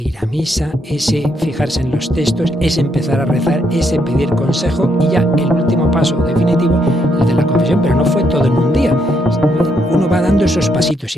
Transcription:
0.05 analog synth bass D#2, ambient pad F3 A#3 D#4 A#4 D#5
0.22 analog synth bass A#2
0.39 analog synth bass F3
0.56 analog synth bass D#2
0.73 analog synth bass C#3
0.91 analog synth bass D#3
1.08 analog synth bass A#2
1.25 analog synth bass D#3
1.42 analog synth bass F3
1.59 analog synth bass A#2
1.76 analog synth bass D#2
1.93 analog synth bass D#3
2.10 analog synth bass D#2
2.27 analog synth bass A#2
2.44 analog synth bass F3
2.61 analog synth bass D#2
2.78 analog synth bass C#3
2.95 analog synth bass D#3
3.12 analog synth bass A#2
3.29 analog synth bass D#3
3.47 analog synth bass F3
3.64 analog synth bass A#2
3.81 analog synth bass D#2
3.98 analog synth bass D#3
4.15 analog synth bass D#2
4.32 analog synth bass A#2
4.49 analog synth bass F3
4.66 analog synth bass D#2
4.83 analog synth bass C#3
5.00 analog synth bass D#3
5.16 analog synth bass A#2
5.33 analog synth bass D#3
5.50 analog synth bass F3
5.68 analog synth bass A#2
5.85 analog synth bass D#2
6.02 analog synth bass D#3
6.19 analog synth bass D#2
6.36 analog synth bass A#2
6.53 analog synth bass F3
6.70 analog synth bass D#2
6.87 analog synth bass C#3
7.04 analog synth bass D#3
7.21 analog synth bass A#2
7.38 analog synth bass D#3
7.55 analog synth bass F3
7.72 analog synth bass A#2
7.89 analog synth bass D#2
8.06 analog synth bass D#3
8.23 analog synth bass D#2
8.40 analog synth bass A#2
8.57 analog synth bass F3
8.75 analog synth bass D#2
8.91 analog synth bass C#3
9.08 analog synth bass D#3
9.26 analog synth bass A#2
9.43 analog synth bass D#3
9.60 analog synth bass F3
9.77 analog synth bass A#2
9.94 analog synth bass D#3
10.11 analog synth bass G#2
10.28 analog synth bass D#2
10.45 analog synth bass F2
10.62 analog synth bass A#2
10.79 analog synth bass F3

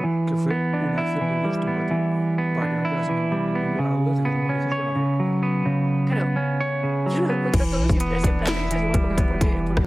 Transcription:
0.04 clean electric guitar E3
0.51 clean electric guitar B3
0.73 clean electric guitar D4
0.98 clean electric guitar E4
1.21 clean electric guitar E3
1.44 clean electric guitar G3
1.67 clean electric guitar B3
1.91 clean electric guitar E3
2.38 clean electric guitar B3
2.62 clean electric guitar D4
2.85 clean electric guitar E4
3.09 clean electric guitar E3
3.32 clean electric guitar G3
3.55 clean electric guitar B3
3.79 clean electric guitar C#3
4.25 clean electric guitar B3
4.49 clean electric guitar C#4
4.72 clean electric guitar C#5
4.96 clean electric guitar C#3
5.20 clean electric guitar F#3
5.43 clean electric guitar B3
5.66 clean electric guitar C#3
6.12 clean electric guitar B3
6.36 clean electric guitar C#4
6.60 clean electric guitar C#5
6.83 clean electric guitar C#3
7.06 clean electric guitar F#3
7.30 clean electric guitar B3
7.54 808-style bass E1, clean electric guitar E3, kick, closed hi-hat, crash
7.77 808-style bass B1
7.89 808-style bass E1, kick
8.00 clean electric guitar B3, closed hi-hat
8.23 808-style bass E1, clean electric guitar D4, kick, closed hi-hat
8.47 clean electric guitar E4, snare, clap, closed hi-hat
8.71 clean electric guitar E3, closed hi-hat
8.94 808-style bass E1, clean electric guitar G3, kick, closed hi-hat
9.17 808-style bass E1, clean electric guitar B3, kick, closed hi-hat
9.41 808-style bass E1, clean electric guitar E3, kick, closed hi-hat
9.64 808-style bass F#1
9.77 808-style bass E1, kick, cross-stick

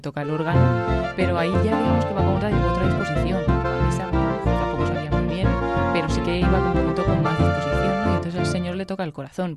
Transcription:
0.22 bandoneon A4
0.38 bandoneon A#4
0.53 double bass F2, nylon-string guitar C3 F3 A3 C4 F4, bandoneon F4 A4 C5, violin section A4
0.87 double bass C2, nylon-string guitar C3 F3 A3 C4 F4, violin section C5, bandoneon E5
1.03 violin section D5, bandoneon F5
1.19 double bass F2, nylon-string guitar C3 F3 A3 C4 F4, violin section C5, bandoneon F5
1.35 violin section A#4, bandoneon D5
1.51 double bass F2, nylon-string guitar D3 A3 C4 F4, violin section A4, bandoneon A4 C5
1.69 bandoneon C4 D4 A4, violin section F4
1.85 double bass F2, nylon-string guitar D3 A3 C4 F4
2.18 double bass F2, nylon-string guitar D3 A3 C4 F4, violin section F4, bandoneon A4
2.34 double bass G#1, violin section G4, bandoneon A#4
2.50 double bass A#1, nylon-string guitar D3 A#3 C4 F4, violin section F4, bandoneon F4 C5
2.82 double bass F1, nylon-string guitar D3 A#3 C4 F4, violin section C5, bandoneon E5
2.99 violin section D5, bandoneon F5
3.15 double bass A#1, nylon-string guitar D3 A#3 C4 F4, violin section C5, bandoneon E5
3.31 violin section A#4, bandoneon D5
3.47 double bass C2, nylon-string guitar C3 F3 A3 C4 F4, bandoneon F4 A4 C5, violin section A4
3.63 bandoneon F4 A4 C5, violin section A4
3.80 double bass C2, nylon-string guitar C3 F3 A3 C4 F4
4.12 double bass C2, nylon-string guitar C3 E3 G3 C4 E4, bandoneon E4 G4 A#4, violin section G4
4.29 violin section A4, bandoneon C5
4.45 double bass A#1, nylon-string guitar F3 A#3 D4 F4, bandoneon A#3 D4 F4 A#4 D5, violin section A#4
4.77 double bass F1, nylon-string guitar F3 A#3 D4 F4, bandoneon A#3 D4 F4 E5, violin section A#4
4.95 violin section D5, bandoneon F5
5.10 double bass A#1, nylon-string guitar F3 A#3 D4 F4, bandoneon A#3 D4 F4 F5, violin section D5
5.28 violin section A#4, bandoneon D5
5.43 double bass A#1, nylon-string guitar F3 A#3 C#4 F4, bandoneon A#3 C#4 F4 A#4 C#5, violin section A#4
5.61 bandoneon C#4 F4 A#4, violin section F4
5.75 double bass F1, nylon-string guitar F3 A#3 C#4 F4, bandoneon A#3 C#4 F4
6.07 double bass A#1, nylon-string guitar F3 A#3 C#4 F4, bandoneon A#3 C#4 F4 A4, violin section F4
6.24 double bass A#1, violin section G4, bandoneon A#4
6.40 double bass C2, nylon-string guitar C3 F3 G3 C4 F4, bandoneon G3 C4 F4 G4 C5
6.45 violin section G4
6.73 double bass C2, nylon-string guitar C3 E3 G3 C4 E4, bandoneon G3 C4 E4 G4 C5 E5, violin section C5
6.86 violin section A4, bandoneon C5
6.97 violin section A#4, bandoneon D5
7.05 double bass G1, nylon-string guitar C3 E3 G3 C4 E4, bandoneon G3 C4 E4 E5, violin section C5
7.24 bandoneon A4 D5 F5, violin section D5
7.38 double bass F2, nylon-string guitar D3 A3 C4 F4, bandoneon A3 D4 F4
7.71 double bass C2, nylon-string guitar D3 A3 C4 F4, bandoneon A3 D4 F4
8.03 double bass F2, nylon-string guitar D3 A3 C4 F4, bandoneon A3 D4 F4
8.37 nylon-string guitar F2 A2 D3 A3 C4 F4, double bass F2, bandoneon A3 D4 F4 F5, violin section D5

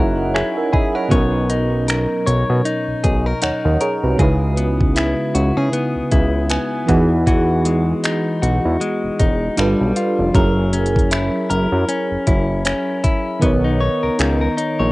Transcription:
Already playing: analog synth bass F#1, fm electric piano F#3 C#4 D#4 E4 G#4 A#4 C#5 D#5 E5 F#5, clean electric guitar F#3 E4 A#4 D#5
0.34 clean electric guitar E4, fm electric piano G#4 C#5 G#5, finger snap
0.57 fm electric piano A#4 E5
0.73 clean electric guitar G#4, fm electric piano D#5 G#5 B5, kick
0.95 clean electric guitar A#4, fm electric piano C#5 F#5
1.08 analog synth bass B1, fm electric piano B2 F#3 C#4, clean electric guitar B3 C#5, kick, closed hi-hat
1.13 fm electric piano D#4 A#4
1.50 clean electric guitar D#4, closed hi-hat
1.88 clean electric guitar A#4, finger snap, closed hi-hat
2.27 analog synth bass B1, clean electric guitar C#5, closed hi-hat
2.50 analog synth bass B2
2.65 clean electric guitar D#4, closed hi-hat
2.88 analog synth bass B1
3.04 analog synth bass B1, clean electric guitar G#4, kick, closed hi-hat
3.26 clean electric guitar A#4
3.42 analog synth bass D#2, clean electric guitar D#4, fm electric piano C#5 F#5, finger snap, closed hi-hat
3.65 analog synth bass D#2, fm electric piano A#4 D#5
3.81 fm electric piano G#4 C#5, clean electric guitar A#4, closed hi-hat
4.03 analog synth bass C2, fm electric piano F#4 B4
4.16 analog synth bass C#2, fm electric piano C#3 G#3 D#4, clean electric guitar C#3 G#4, kick, closed hi-hat
4.21 fm electric piano E4 B4
4.57 clean electric guitar B3, closed hi-hat
4.81 kick
4.96 clean electric guitar E4, finger snap, closed hi-hat
5.35 analog synth bass C#2, clean electric guitar F#4, closed hi-hat
5.57 analog synth bass C#3, clean electric guitar G#4
5.73 clean electric guitar B3, closed hi-hat
5.96 analog synth bass C#2
6.11 analog synth bass C#2, clean electric guitar E4, kick, closed hi-hat
6.49 clean electric guitar B3, fm electric piano G#5, finger snap, closed hi-hat
6.86 analog synth bass E2, fm electric piano E3 B3 D#4 F#5, clean electric guitar E3, kick, closed hi-hat
6.90 fm electric piano F#4 G#4
7.27 clean electric guitar E3 F#4, kick, closed hi-hat
7.65 clean electric guitar G#3, closed hi-hat
8.04 clean electric guitar D#4, finger snap, closed hi-hat
8.42 analog synth bass B1, clean electric guitar F#4, closed hi-hat
8.65 analog synth bass E2
8.81 clean electric guitar G#3, closed hi-hat
9.04 analog synth bass E1
9.19 analog synth bass E1, clean electric guitar D#4, kick, closed hi-hat
9.57 analog synth bass G1, fm electric piano G3 D4 F4 A4 B4, clean electric guitar G3, finger snap, closed hi-hat
9.81 analog synth bass B1
9.96 clean electric guitar F4, closed hi-hat
10.19 analog synth bass F1
10.32 analog synth bass F#1, fm electric piano F#3 C#4 E4, clean electric guitar F#3 A#4, kick, closed hi-hat
10.37 fm electric piano G#4 A#4
10.73 clean electric guitar C#4, closed hi-hat
10.86 closed hi-hat
10.96 kick, closed hi-hat
11.11 clean electric guitar E4, finger snap, closed hi-hat
11.50 analog synth bass F#1, clean electric guitar A#4, closed hi-hat
11.72 analog synth bass F#2
11.89 clean electric guitar C#4, closed hi-hat
12.11 analog synth bass F#1
12.27 analog synth bass F#1, clean electric guitar E4, kick, closed hi-hat
12.65 clean electric guitar C#4, finger snap, closed hi-hat
13.04 clean electric guitar E4, kick, closed hi-hat
13.39 analog synth bass B1, fm electric piano D#3 B3 D#4, clean electric guitar B3, kick, closed hi-hat
13.44 fm electric piano A#4 C#5
13.64 clean electric guitar D#4
13.80 clean electric guitar C#5
14.03 analog synth bass C#2, clean electric guitar A#4
14.19 analog synth bass C#2, clean electric guitar D#4, finger snap, closed hi-hat
14.41 clean electric guitar A#4
14.57 clean electric guitar D#4, closed hi-hat
14.80 analog synth bass A#1, clean electric guitar C#5

